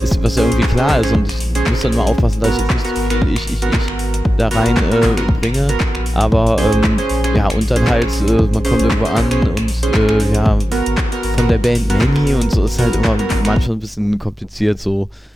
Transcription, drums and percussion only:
0.00 closed hi-hat medium
0.11 kick loud
0.26 closed hi-hat soft
0.37 open hi-hat loud
0.52 closed hi-hat medium
0.63 kick loud
0.63 clap loud
0.77 closed hi-hat soft
0.89 kick medium
0.89 clap medium
0.89 open hi-hat loud
1.03 finger snap medium
1.03 closed hi-hat medium
1.15 kick loud
1.29 finger snap medium
1.29 closed hi-hat medium
1.40 open hi-hat loud
1.55 closed hi-hat medium
1.66 kick loud
1.66 clap loud
1.81 finger snap medium
1.81 closed hi-hat soft
1.92 open hi-hat loud
2.07 closed hi-hat medium
2.18 kick loud
2.33 closed hi-hat soft
2.44 open hi-hat loud
2.59 closed hi-hat medium
2.70 kick loud
2.70 clap loud
2.85 closed hi-hat medium
2.96 open hi-hat loud
3.10 finger snap medium
3.10 closed hi-hat medium
3.22 kick loud
3.36 finger snap medium
3.36 closed hi-hat medium
3.47 open hi-hat loud
3.62 closed hi-hat medium
3.73 kick loud
3.73 clap loud
3.88 finger snap medium
3.99 open hi-hat medium
4.14 closed hi-hat medium
4.25 kick loud
4.40 closed hi-hat soft
4.51 open hi-hat loud
4.66 closed hi-hat medium
4.77 kick loud
4.77 clap loud
4.92 closed hi-hat medium
5.03 kick medium
5.03 clap medium
5.03 open hi-hat medium
5.17 finger snap medium
5.17 closed hi-hat medium
5.29 kick loud
5.43 finger snap medium
5.43 closed hi-hat medium
5.54 open hi-hat loud
5.69 closed hi-hat medium
5.80 kick loud
5.80 clap loud
5.95 finger snap medium
6.06 open hi-hat medium
6.21 closed hi-hat medium
6.32 kick loud
6.47 closed hi-hat soft
6.58 open hi-hat loud
6.72 closed hi-hat medium
6.84 kick loud
6.84 clap loud
6.98 closed hi-hat medium
7.09 open hi-hat medium
7.24 finger snap medium
7.24 closed hi-hat medium
7.35 kick loud
7.50 finger snap medium
7.50 closed hi-hat medium
7.61 open hi-hat loud
7.76 closed hi-hat medium
7.87 kick loud
7.87 clap loud
8.02 finger snap medium
8.13 open hi-hat medium
8.28 closed hi-hat medium
8.39 kick loud
8.54 closed hi-hat soft
8.65 open hi-hat loud
8.79 closed hi-hat medium
8.91 kick loud
8.91 clap loud
9.05 closed hi-hat medium
9.16 kick medium
9.16 clap medium
9.16 open hi-hat medium
9.31 finger snap medium
9.31 closed hi-hat medium
9.42 kick loud
9.57 finger snap medium
9.57 closed hi-hat medium
9.68 open hi-hat loud
9.83 closed hi-hat medium
9.94 kick loud
9.94 clap loud
10.09 finger snap medium
10.20 open hi-hat medium
10.34 closed hi-hat medium
10.46 kick loud
10.60 closed hi-hat soft
10.72 open hi-hat loud
10.86 closed hi-hat medium
10.97 kick loud
10.97 clap loud
11.12 closed hi-hat medium
11.23 open hi-hat loud
11.38 finger snap medium
11.38 closed hi-hat medium
11.49 kick loud
11.64 finger snap medium
11.64 closed hi-hat medium
11.75 open hi-hat loud
11.90 closed hi-hat medium
12.01 kick loud
12.01 clap loud
12.16 finger snap medium
12.27 open hi-hat medium
12.41 closed hi-hat medium
12.53 kick loud
12.67 closed hi-hat soft
12.78 open hi-hat loud
12.93 closed hi-hat medium
13.04 kick loud
13.04 clap loud
13.19 closed hi-hat medium
13.30 kick medium
13.30 clap medium
13.30 open hi-hat loud
13.45 finger snap medium
13.45 closed hi-hat medium
13.56 kick loud

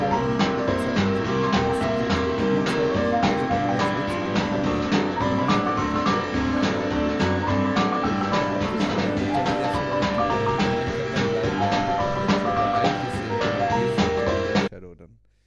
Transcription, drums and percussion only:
0.11 kick loud
0.11 ride medium
0.28 ride medium
0.39 snare loud
0.39 ride medium
0.57 snare soft
0.57 ride medium
0.68 kick loud
0.68 ride medium
0.85 ride medium
0.96 kick medium
0.96 snare loud
0.96 ride medium
1.13 ride medium
1.24 kick loud
1.24 ride medium
1.42 snare soft
1.42 ride medium
1.52 snare loud
1.52 ride medium
1.70 ride medium
1.81 kick loud
1.81 snare soft
1.81 ride medium
1.98 ride medium
2.09 kick medium
2.09 snare loud
2.09 ride medium
2.27 ride medium
2.38 kick loud
2.38 ride medium
2.55 ride medium
2.66 snare loud
2.66 ride medium
2.83 ride medium
2.94 kick loud
2.94 snare soft
2.94 ride medium
3.12 ride medium
3.23 kick medium
3.23 snare loud
3.23 ride medium
3.40 ride medium
3.51 kick loud
3.51 ride medium
3.68 ride medium
3.79 snare loud
3.79 ride medium
3.96 ride medium
4.07 kick loud
4.07 snare soft
4.07 ride medium
4.25 ride medium
4.35 kick medium
4.35 snare loud
4.35 ride medium
4.52 ride medium
4.63 kick loud
4.63 ride medium
4.81 snare soft
4.81 ride medium
4.92 snare loud
4.92 ride medium
5.10 snare soft
5.10 ride medium
5.21 kick loud
5.21 ride medium
5.38 ride medium
5.49 kick medium
5.49 snare loud
5.49 ride medium
5.66 ride medium
5.77 kick loud
5.77 ride medium
5.95 snare soft
5.95 ride medium
6.06 snare loud
6.06 ride loud
6.23 ride medium
6.34 kick loud
6.34 snare soft
6.34 ride medium
6.51 ride medium
6.62 kick medium
6.62 snare loud
6.62 ride medium
6.80 ride medium
6.91 kick loud
6.91 ride medium
7.08 snare soft
7.08 ride medium
7.20 snare loud
7.20 ride medium
7.37 ride medium
7.47 kick loud
7.47 snare soft
7.47 ride medium
7.65 ride medium
7.76 kick medium
7.76 snare loud
7.76 ride medium
7.94 ride medium
8.04 kick loud
8.04 ride medium
8.22 snare soft
8.22 ride medium
8.33 snare loud
8.33 ride medium
8.50 ride medium
8.61 kick loud
8.61 snare medium
8.80 snare medium
8.89 kick medium
8.89 snare medium
8.98 snare medium
9.16 kick loud
9.16 crash medium
9.35 snare soft
9.35 ride medium
9.45 snare loud
9.45 ride medium
9.63 snare soft
9.63 ride medium
9.74 kick loud
9.74 ride medium
9.91 ride medium
10.02 kick medium
10.02 snare loud
10.02 ride medium
10.19 ride medium
10.30 kick loud
10.30 ride medium
10.48 snare soft
10.48 ride medium
10.59 snare loud
10.59 ride medium
10.76 ride medium
10.87 kick loud
10.87 snare soft
10.87 ride loud
11.05 ride medium
11.15 kick medium
11.15 snare loud
11.15 ride medium
11.33 ride medium
11.44 kick loud
11.44 ride medium
11.61 snare soft
11.61 ride medium
11.71 snare loud
11.71 ride medium
11.90 snare soft
11.90 ride medium
12.00 kick loud
12.00 ride medium
12.18 ride medium
12.28 kick medium
12.28 snare loud
12.28 ride medium
12.46 ride medium
12.57 kick loud
12.57 ride medium
12.74 snare soft
12.74 ride medium
12.84 snare loud
12.84 ride medium
13.02 ride medium
13.13 kick loud
13.13 ride medium
13.31 ride medium
13.41 kick medium
13.41 snare loud
13.41 ride medium
13.59 ride medium
13.69 kick loud
13.69 ride medium
13.87 ride medium
13.98 snare loud
13.98 ride medium
14.16 snare soft
14.16 ride medium
14.27 kick loud
14.27 ride medium
14.43 ride medium
14.55 kick medium
14.55 snare loud
14.55 ride medium

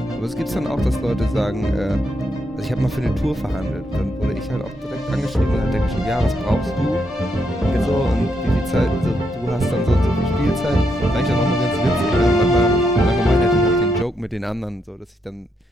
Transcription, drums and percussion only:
0.77 taiko medium
1.20 taiko medium
1.62 taiko medium
1.90 taiko medium
3.06 taiko medium
3.49 taiko medium
3.93 taiko medium
4.22 taiko medium
5.36 taiko medium
5.79 taiko medium
6.21 taiko medium
6.49 taiko medium
6.77 taiko mid medium
7.62 taiko loud
8.05 taiko medium
8.46 taiko medium
8.75 taiko medium
9.03 taiko mid medium
9.88 taiko loud
10.30 taiko medium
10.72 taiko medium
11.01 taiko medium
11.29 taiko mid medium
12.13 taiko loud
12.55 taiko medium
12.97 taiko medium
13.25 taiko medium
13.53 taiko mid medium

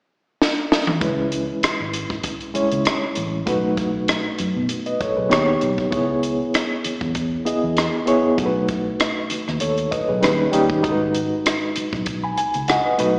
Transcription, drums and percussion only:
0.42 snare medium
0.72 snare medium
0.87 mid tom medium
1.01 kick loud
1.01 closed hi-hat medium
1.32 closed hi-hat medium
1.63 cross-stick loud
1.63 closed hi-hat medium
1.93 closed hi-hat medium
2.10 kick medium
2.23 kick medium
2.23 closed hi-hat medium
2.41 closed hi-hat soft
2.55 closed hi-hat medium
2.71 closed hi-hat soft
2.85 cross-stick loud
2.85 closed hi-hat medium
3.15 closed hi-hat medium
3.47 kick loud
3.47 closed hi-hat medium
3.77 kick medium
3.77 closed hi-hat medium
4.08 cross-stick loud
4.08 closed hi-hat medium
4.38 closed hi-hat medium
4.69 closed hi-hat medium
4.86 closed hi-hat soft
5.01 kick medium
5.01 closed hi-hat medium
5.31 cross-stick loud
5.31 closed hi-hat medium
5.61 closed hi-hat medium
5.78 kick medium
5.92 kick loud
5.92 closed hi-hat medium
6.23 closed hi-hat medium
6.54 cross-stick loud
6.54 closed hi-hat medium
6.84 closed hi-hat medium
7.01 kick medium
7.15 kick medium
7.15 closed hi-hat medium
7.46 closed hi-hat medium
7.77 cross-stick medium
7.77 closed hi-hat medium
8.07 closed hi-hat medium
8.38 kick loud
8.38 closed hi-hat medium
8.68 kick medium
8.68 closed hi-hat medium
9.00 cross-stick loud
9.00 closed hi-hat medium
9.30 closed hi-hat medium
9.48 cross-stick soft
9.60 closed hi-hat medium
9.78 closed hi-hat soft
9.92 kick medium
9.92 closed hi-hat medium
10.23 cross-stick medium
10.23 closed hi-hat medium
10.53 closed hi-hat medium
10.70 kick medium
10.84 kick loud
10.84 closed hi-hat medium
11.14 closed hi-hat medium
11.46 cross-stick loud
11.46 closed hi-hat medium
11.76 closed hi-hat medium
11.93 kick medium
11.93 cross-stick soft
12.06 kick medium
12.06 closed hi-hat medium
12.37 closed hi-hat medium
12.54 closed hi-hat soft
12.68 cross-stick medium
12.68 closed hi-hat medium
12.99 closed hi-hat medium

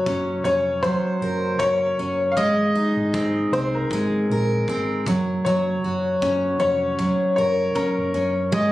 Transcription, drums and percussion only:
0.06 kick loud
0.83 kick medium
1.60 kick medium
2.37 kick medium
3.14 kick loud
3.91 kick medium
4.68 kick medium
5.06 kick medium
6.22 kick loud
6.99 kick medium
7.76 kick medium
8.53 kick medium

